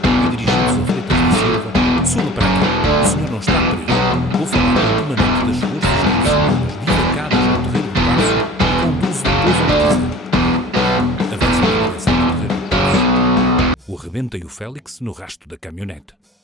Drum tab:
CC |--------|--------|--------|--------|
RD |xxxxxxxx|xxxxxxxx|xxxxxxxx|xxxxxxxx|
SD |o-o-o-o-|o-o-o-o-|o-o-o-o-|o-o-o-o-|
BD |o----o--|o--o-o--|o----o--|o--o-o--|

CC |x-------|--------|--------|--------|
RD |-xxxxxxx|xxxxxxxx|xxxxxxxx|xxxxxxxx|
SD |o-o-o-o-|o-o-o-o-|o-o-o-o-|o-o-o-o-|
BD |o----o--|o--o-o--|o----o--|o--o---o|